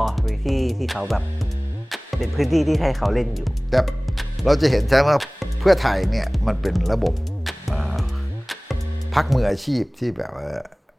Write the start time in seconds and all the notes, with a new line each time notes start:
0.08 C2, closed hi-hat
0.18 G#1, kick
0.28 closed hi-hat
0.49 D#2, kick
0.59 closed hi-hat
0.69 G#2, closed hi-hat
0.80 D#2
0.90 clap, closed hi-hat
1.10 D#2, kick, closed hi-hat
1.41 C#2, kick, closed hi-hat
1.51 closed hi-hat
1.72 A#2
1.93 clap, closed hi-hat
2.13 D#2, kick, cross-stick
2.23 closed hi-hat
2.44 closed hi-hat
2.75 F1, kick, closed hi-hat
2.95 closed hi-hat
3.06 F1, kick
3.36 D#1, closed hi-hat
3.47 F1, kick
3.57 closed hi-hat
3.78 F1, kick
3.88 cross-stick, closed hi-hat
3.98 F#1
4.08 D#1, kick
4.19 clap, closed hi-hat
4.39 A#1, kick, closed hi-hat
4.60 A#2
4.70 A#1, kick, closed hi-hat
4.80 closed hi-hat
5.01 A#2
5.21 clap, closed hi-hat
5.42 A#1, kick, cross-stick
5.52 closed hi-hat
5.73 closed hi-hat
6.04 G#1, kick, closed hi-hat
6.24 C2, closed hi-hat
6.34 G#1, kick
6.65 C2, closed hi-hat
6.76 G#1, kick
6.86 closed hi-hat
7.06 D#2, kick
7.17 closed hi-hat
7.27 G#2, closed hi-hat
7.37 D#2
7.47 clap, closed hi-hat
7.68 D#2, kick, closed hi-hat
7.99 C#2, kick, closed hi-hat
8.09 closed hi-hat
8.30 A#2
8.50 clap, closed hi-hat
8.71 D#2, kick, cross-stick
8.81 closed hi-hat
9.01 closed hi-hat
9.32 F1, kick, closed hi-hat